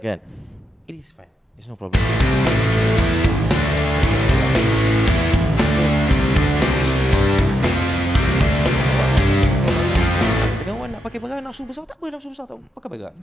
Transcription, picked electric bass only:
1.95 2.19 A1 medium
2.21 2.45 C2 medium
2.46 2.95 A1 loud
2.99 3.23 E2 medium
3.25 3.49 A1 medium
3.51 3.99 D2 loud
4.03 4.27 A1 medium
4.30 4.53 C2 loud
4.55 5.03 A1 loud
5.08 5.31 E2 loud
5.34 5.57 A1 medium
5.59 6.07 D2 medium
6.11 6.34 C2 medium
6.36 6.60 D2 loud
6.62 7.10 C2 loud
7.13 7.37 G2 loud
7.39 7.63 C2 medium
7.64 8.12 F2 medium
8.15 8.40 C2 medium
8.41 8.65 D2 medium
8.67 9.15 C2 medium
9.17 9.42 G2 medium
9.43 9.68 C2 medium
9.68 9.94 F2 medium
9.95 10.20 F2 medium
10.22 10.46 A1 medium

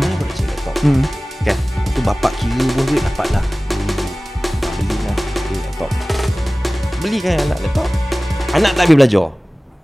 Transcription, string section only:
0.00 0.18 D4 loud
0.00 0.18 E4 medium
0.00 0.18 F#4 medium
0.00 0.18 C#5 loud
0.21 0.37 D4 medium
0.21 0.37 E4 medium
0.21 0.37 F#4 medium
0.21 0.37 C#5 medium
0.39 1.66 D4 medium
0.39 1.66 F#4 medium
0.39 1.66 G4 medium
0.39 1.66 A4 loud
1.68 1.84 D4 loud
1.68 1.84 F#4 medium
1.68 1.84 G4 medium
1.68 1.84 A4 loud
1.86 2.86 D4 loud
1.86 2.86 F#4 medium
1.86 2.86 G4 medium
1.86 2.86 A4 loud
2.87 3.13 D4 loud
2.87 3.13 F#4 medium
2.87 3.13 G4 medium
2.87 3.13 A4 loud
3.15 3.31 D4 medium
3.15 3.31 F#4 medium
3.15 3.31 G4 medium
3.15 3.31 A4 loud
3.34 4.60 B3 medium
3.34 4.60 F#4 medium
3.34 4.60 G4 medium
3.34 4.60 A4 loud
4.63 4.79 B3 loud
4.63 4.79 F#4 medium
4.63 4.79 G4 medium
4.63 4.79 A4 loud
4.81 5.71 B3 loud
4.81 5.71 F#4 loud
4.81 5.71 G4 medium
4.81 5.71 A4 loud
5.72 6.26 B3 loud
5.72 6.26 F#4 medium
5.72 6.26 G4 loud
5.72 6.26 A4 loud
6.28 7.55 D4 medium
6.28 7.55 A4 medium
6.28 7.55 B4 medium
6.28 7.55 C#5 loud
7.57 7.73 D4 loud
7.57 7.73 A4 medium
7.57 7.73 B4 medium
7.57 7.73 C#5 loud
7.75 8.75 D4 loud
7.75 8.75 A4 medium
7.75 8.75 B4 medium
7.75 8.75 C#5 loud
8.77 8.90 D4 loud
8.77 8.90 A4 medium
8.77 8.90 B4 medium
8.77 8.90 C#5 loud

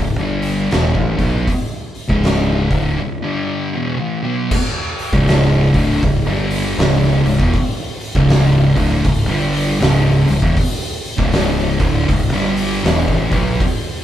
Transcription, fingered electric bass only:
0.00 0.18 C#1 medium
0.19 0.68 G1 medium
0.73 0.94 E1 loud
0.96 1.18 A1 loud
1.19 1.46 B1 loud
2.09 2.67 C#1 loud
2.71 2.98 D1 medium
5.12 5.70 C#1 loud
5.74 6.01 D1 loud
6.03 6.25 C#1 medium
6.26 6.75 G1 loud
6.78 7.22 C#1 loud
7.24 7.38 C#1 medium
7.40 7.53 E1 medium
8.15 8.73 C#1 loud
8.76 9.03 D1 loud
9.05 9.27 C#1 medium
9.29 9.78 G1 loud
9.82 10.25 C#1 loud
10.29 10.42 C#1 medium
10.43 10.56 E1 loud
11.19 11.76 C#1 loud
11.80 12.07 D1 loud
12.09 12.31 C#1 medium
12.33 12.81 G1 loud
12.85 13.07 E1 loud
13.08 13.30 A1 medium
13.32 13.59 B1 loud

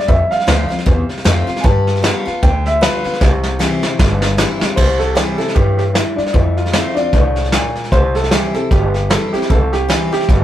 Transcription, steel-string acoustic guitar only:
0.08 0.83 F2 medium
0.47 0.69 F3 loud
0.47 0.69 A3 loud
0.47 0.70 C4 loud
0.47 0.67 F4 loud
0.69 0.86 C4 medium
0.69 0.85 F4 medium
0.86 1.61 C3 loud
1.24 1.47 F3 medium
1.24 1.47 A3 loud
1.24 1.48 C4 loud
1.24 1.46 F4 medium
1.47 1.64 C4 medium
1.47 1.64 F4 medium
1.64 2.01 G3 medium
2.03 2.25 G3 medium
2.03 2.26 B3 medium
2.03 2.24 F4 loud
2.25 2.43 B3 medium
2.25 2.42 F4 medium
2.43 3.18 D3 loud
2.81 3.03 G3 medium
2.81 3.04 B3 medium
2.81 3.03 F4 loud
3.04 3.21 B3 medium
3.04 3.20 F4 medium
3.21 3.96 C3 loud
3.59 3.81 E3 medium
3.59 3.82 G3 medium
3.59 3.82 C4 medium
3.59 3.81 E4 loud
3.82 4.00 C4 medium
3.82 3.98 E4 medium
4.00 4.75 G2 loud
4.38 4.60 E3 medium
4.38 4.60 G3 medium
4.38 4.61 C4 medium
4.38 4.59 E4 medium
4.60 4.77 C4 soft
4.60 4.76 E4 medium
4.77 5.53 C3 medium
5.15 5.38 E3 medium
5.15 5.38 G3 medium
5.15 5.39 C4 medium
5.15 5.37 E4 loud
5.38 5.56 C4 medium
5.38 5.55 E4 medium
5.56 5.94 A2 medium
5.95 6.33 G2 medium
6.34 7.10 F2 medium
6.73 6.96 F3 medium
6.73 6.96 A3 loud
6.73 6.96 C4 loud
6.73 6.95 F4 medium
6.97 7.14 C4 medium
6.97 7.13 F4 medium
7.13 7.51 A2 medium
7.53 7.91 A#2 medium
7.93 8.68 C3 medium
8.31 8.53 E3 medium
8.31 8.54 G3 medium
8.31 8.54 C4 medium
8.31 8.53 E4 loud
8.54 8.71 C4 medium
8.54 8.70 E4 medium
8.71 9.47 G2 medium
9.10 9.32 E3 medium
9.10 9.33 G3 medium
9.10 9.33 C4 medium
9.10 9.32 E4 medium
9.34 9.50 C4 medium
9.34 9.49 E4 medium
9.50 10.26 C3 loud
9.89 10.11 E3 medium
9.89 10.11 G3 medium
9.89 10.12 C4 medium
9.89 10.11 E4 loud
10.12 10.29 C4 medium
10.12 10.28 E4 medium
10.29 10.44 G2 medium

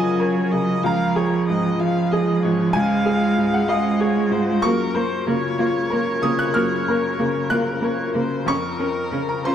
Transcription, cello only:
0.00 0.84 F#3 medium
0.85 1.79 F3 medium
1.80 2.77 F3 medium
2.75 3.69 G#3 medium
3.70 4.62 G#3 medium
4.65 4.73 A#3 medium
4.96 5.04 A#3 medium
5.27 5.35 A#3 medium
5.59 5.67 A#3 medium
5.92 6.00 A#3 medium
6.24 6.32 A#3 medium
6.55 6.63 A#3 medium
6.88 6.96 A#3 medium
7.19 7.27 A#3 medium
7.51 7.59 A#3 medium
7.81 7.89 A#3 medium
8.15 8.23 A#3 medium
8.47 8.55 C#4 medium
8.79 8.87 C#4 medium
9.12 9.20 C#4 medium
9.46 9.54 C#4 medium

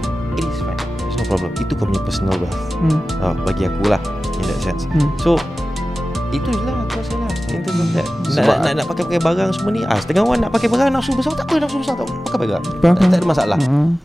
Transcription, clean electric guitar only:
0.03 0.99 A#2 medium
0.22 1.18 D3 medium
0.79 1.56 D4 loud
0.99 1.56 A#3 medium
1.18 1.56 F3 medium
1.37 1.56 D3 medium
1.57 2.52 A2 medium
1.75 2.71 C3 medium
2.33 3.09 B3 loud
2.52 3.09 A3 medium
2.71 3.09 E3 medium
2.90 3.09 C3 medium
3.09 4.05 E2 medium
3.28 4.24 B2 medium
3.86 4.62 B3 loud
4.05 4.62 G#3 loud
4.24 4.62 E3 medium
4.43 4.62 B2 medium
4.62 5.57 F2 loud
4.82 5.77 C3 medium
5.38 6.15 C4 medium
5.57 6.15 A3 medium
5.77 6.15 F3 medium
5.96 6.14 C3 medium
6.15 7.10 A#2 medium
6.34 7.29 D3 medium
6.91 7.68 D4 loud
7.11 7.68 A#3 medium
7.29 7.68 F3 medium
7.49 7.68 D3 medium
7.68 8.64 A2 medium
7.87 8.82 C3 medium
8.45 9.21 B3 loud
8.63 9.21 A3 medium
8.82 9.21 E3 medium
9.01 9.20 C3 medium
9.21 10.16 E2 medium
9.40 10.35 B2 medium
9.97 10.73 B3 loud
10.17 10.74 G#3 medium
10.35 10.74 E3 medium
10.54 10.73 B2 medium
10.73 11.69 F2 loud
10.93 11.88 C3 medium
11.50 12.26 C4 medium
11.69 12.26 A3 medium
11.88 12.26 F3 medium
12.07 12.26 C3 medium
12.26 13.22 A#2 medium
12.45 13.41 D3 medium
13.02 13.67 D4 loud
13.22 13.67 A#3 medium
13.41 13.67 F3 medium
13.60 13.67 D3 medium

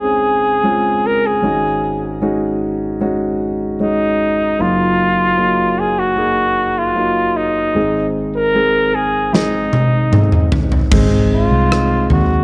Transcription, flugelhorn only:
0.00 1.08 G#4 medium
1.06 1.28 A#4 medium
1.26 2.04 G#4 medium
3.82 4.63 D#4 medium
4.61 5.81 F4 medium
5.79 6.00 G#4 medium
5.99 6.80 F#4 medium
6.78 7.38 F4 medium
7.37 8.08 D#4 medium
8.36 8.96 A#4 medium
8.95 9.35 G#4 medium
9.34 10.52 D#4 medium
11.34 12.08 F4 medium
12.13 12.43 F#4 medium

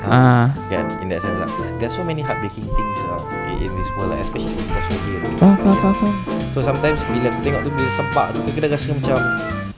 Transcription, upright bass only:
0.00 0.39 G1 medium
0.43 muted upright bass stroke soft
0.55 1.54 G1 medium
1.58 2.45 E1 medium
2.49 muted upright bass stroke soft
2.62 3.49 A1 medium
3.53 3.64 A1 medium
3.65 4.41 G1 medium
4.44 4.55 E2 soft
4.56 4.67 G2 medium
4.68 5.00 F2 medium
5.01 5.35 E2 medium
5.36 5.70 D2 medium
5.71 5.91 C2 medium
5.92 muted upright bass stroke soft
6.04 6.26 A#1 medium
6.38 6.72 C2 medium
6.72 7.07 D2 medium
7.08 7.41 E2 medium
7.42 7.76 F2 medium
7.77 8.11 G2 medium
8.11 8.45 A2 medium
8.46 8.67 A#2 medium
8.68 muted upright bass stroke soft
8.80 9.14 C3 medium
9.14 9.48 A2 medium
9.49 9.72 G2 medium

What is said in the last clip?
Ah. Kan? In that sense lah There are so many heartbreaking things uh, In this world lah Especially also here in the Faham country faham lah. faham faham. So sometimes Bila aku tengok tu Bila sebab tu Kadang-kadang rasa macam